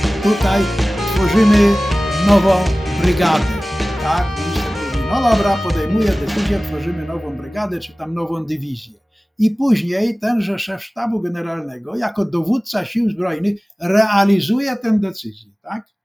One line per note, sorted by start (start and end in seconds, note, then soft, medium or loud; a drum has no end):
0.00 0.17 D2 medium
0.00 0.21 D#3 medium
0.00 0.22 A#3 medium
0.00 0.21 D4 medium
0.00 0.20 D#4 medium
0.00 0.20 G4 medium
0.00 kick loud
0.00 hi-hat pedal medium
0.00 ride medium
0.04 0.19 G4 medium
0.04 snare loud
0.20 0.39 A#3 medium
0.20 0.40 D4 medium
0.20 0.42 D4 medium
0.20 0.41 F4 medium
0.20 0.40 G4 medium
0.20 0.39 G4 medium
0.20 open hi-hat medium
0.39 0.57 A#1 loud
0.39 0.58 A#2 medium
0.39 0.59 F3 medium
0.39 0.59 A#3 medium
0.39 1.88 A#3 medium
0.39 0.58 C#4 medium
0.39 1.88 C#4 medium
0.39 1.88 F4 medium
0.39 0.76 F4 loud
0.39 0.57 F4 medium
0.39 0.60 F4 medium
0.39 1.88 A#4 medium
0.39 0.60 A#4 loud
0.39 kick loud
0.39 hi-hat pedal medium
0.39 ride medium
0.58 0.83 A#1 loud
0.58 0.78 C#4 medium
0.58 0.77 F4 medium
0.58 0.79 A#4 medium
0.58 0.79 C#5 medium
0.58 open hi-hat medium
0.78 0.97 F3 medium
0.78 0.98 A#3 medium
0.78 0.96 C#4 medium
0.78 0.98 F4 medium
0.78 0.97 C5 medium
0.78 kick loud
0.78 snare loud
0.78 hi-hat pedal medium
0.78 ride medium
0.82 0.94 F4 medium
0.96 1.16 A#1 loud
0.96 1.15 A#3 soft
0.96 1.15 C#4 medium
0.96 1.15 F4 medium
0.96 1.33 G4 medium
0.96 1.18 G#4 loud
0.96 1.33 A#4 medium
0.96 open hi-hat medium
1.15 1.32 C#2 loud
1.15 1.34 A#2 medium
1.15 1.34 F3 medium
1.15 1.35 A#3 medium
1.15 1.34 C#4 loud
1.15 1.32 F4 loud
1.15 1.35 A#4 loud
1.15 kick loud
1.15 hi-hat pedal medium
1.15 ride medium
1.34 1.51 C#2 loud
1.34 1.53 A#3 soft
1.34 1.53 C#4 medium
1.34 1.53 F4 medium
1.34 1.54 G#4 medium
1.34 1.93 C#5 loud
1.34 open hi-hat medium
1.52 1.69 A#1 loud
1.52 1.72 F3 medium
1.52 1.72 A#3 medium
1.52 1.71 C#4 medium
1.52 1.73 F4 medium
1.52 1.70 F4 medium
1.52 1.72 A#4 medium
1.52 kick loud
1.52 snare loud
1.52 hi-hat pedal medium
1.52 ride medium
1.71 1.88 C#2 medium
1.71 1.89 A#3 soft
1.71 1.91 C#4 medium
1.71 1.90 F4 medium
1.71 1.91 G#4 medium
1.71 1.90 C5 medium
1.71 open hi-hat medium
1.89 2.07 D#2 loud
1.89 2.09 D#3 medium
1.89 2.09 A#3 medium
1.89 3.02 A#3 medium
1.89 3.02 D#4 medium
1.89 2.08 D#4 medium
1.89 3.02 G4 medium
1.89 2.10 G4 medium
1.89 2.05 G4 medium
1.89 2.09 A#4 loud
1.89 3.02 A#4 medium
1.89 2.66 D#5 loud
1.89 kick loud
1.89 hi-hat pedal medium
1.89 ride medium
2.07 2.34 D#2 loud
2.07 2.28 D#4 medium
2.07 2.27 G4 medium
2.07 2.29 A#4 medium
2.07 2.28 D5 medium
2.11 2.27 A#3 soft
2.11 open hi-hat medium
2.27 2.47 D#3 medium
2.27 2.47 A#3 medium
2.27 2.46 D#4 medium
2.27 2.48 G4 medium
2.27 2.44 G4 medium
2.27 2.48 C5 medium
2.27 kick loud
2.27 snare loud
2.27 ride medium
2.45 2.64 D#2 loud
2.45 2.64 A#3 medium
2.45 2.65 D#4 medium
2.45 2.65 G4 medium
2.45 2.84 G4 medium
2.45 2.83 A#4 medium
2.45 open hi-hat medium
2.65 2.83 D#2 loud
2.65 2.84 D#3 medium
2.65 2.85 A#3 medium
2.65 2.84 D#4 loud
2.65 2.82 G4 loud
2.65 kick loud
2.65 hi-hat pedal medium
2.65 ride medium
2.83 3.17 D2 medium
2.83 3.03 A#3 medium
2.83 3.04 D#4 medium
2.83 3.21 D#4 medium
2.83 3.03 G4 medium
2.83 3.21 G4 medium
2.83 open hi-hat medium
3.02 3.22 D#3 medium
3.02 3.23 A#3 medium
3.02 3.42 A#3 medium
3.02 3.43 D#4 medium
3.02 3.22 D#4 medium
3.02 3.42 G4 medium
3.02 3.20 G4 medium
3.02 3.42 C5 medium
3.02 kick loud
3.02 snare medium
3.21 3.43 A#3 medium
3.21 3.42 D4 medium
3.21 3.42 D#4 medium
3.21 3.42 F4 medium
3.21 3.41 G4 medium
3.21 snare loud
3.33 snare medium
3.40 3.58 D#2 medium
3.40 3.62 G4 medium
3.40 3.61 A#4 medium
3.40 kick medium
3.40 closed hi-hat medium
3.59 3.99 G4 medium
3.59 3.80 A#4 medium
3.59 3.80 D5 medium
3.59 open hi-hat medium
3.72 3.79 D#2 medium
3.80 3.98 G4 medium
3.80 3.98 C5 medium
3.80 kick loud
3.80 snare loud
3.80 closed hi-hat medium
3.98 4.16 D2 medium
3.98 4.19 D#4 medium
3.98 4.35 G4 medium
3.98 4.34 A#4 medium
3.98 open hi-hat medium
4.17 4.34 D#2 medium
4.17 4.56 G4 medium
4.17 kick medium
4.17 closed hi-hat medium
4.36 4.76 F2 medium
4.36 4.57 D#4 medium
4.36 4.56 G4 medium
4.36 open hi-hat medium
4.56 4.75 G4 medium
4.56 4.75 A#4 medium
4.56 kick loud
4.56 snare loud
4.56 closed hi-hat medium
4.74 4.92 D2 medium
4.74 4.94 G#4 soft
4.74 4.92 A#4 medium
4.74 4.94 C5 medium
4.74 open hi-hat medium
4.92 5.26 D#2 medium
4.92 5.14 G4 medium
4.92 5.13 A#4 medium
4.92 6.03 D#5 loud
4.92 kick medium
4.92 closed hi-hat medium
5.13 5.32 A#4 medium
5.13 5.32 D5 medium
5.32 5.48 D#2 medium
5.32 5.51 G4 medium
5.32 5.51 C5 medium
5.32 kick loud
5.32 snare loud
5.32 closed hi-hat medium
5.51 5.68 G2 medium
5.51 5.87 G4 medium
5.51 5.87 A#4 medium
5.69 5.86 G2 medium
5.69 kick medium
5.69 closed hi-hat medium
5.88 6.05 D#2 medium
5.88 6.25 D#4 medium
5.88 6.25 G4 medium
6.08 6.24 D#2 medium
6.08 kick loud
6.08 snare soft
6.27 6.43 D2 medium
6.27 6.46 D4 soft
6.27 6.46 F4 medium
6.27 snare medium
6.36 snare medium
6.45 10.74 D#2 medium
6.45 7.56 D#4 medium
6.45 kick medium
6.45 ride medium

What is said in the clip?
tutaj tworzymy nową brygadę. Tak, minister mówi, no dobra, podejmuje decyzję, tworzymy nową brygadę, czy tam nową dywizję i później tenże szef sztabu generalnego, jako dowódca sił zbrojnych, realizuje tę decyzję, tak?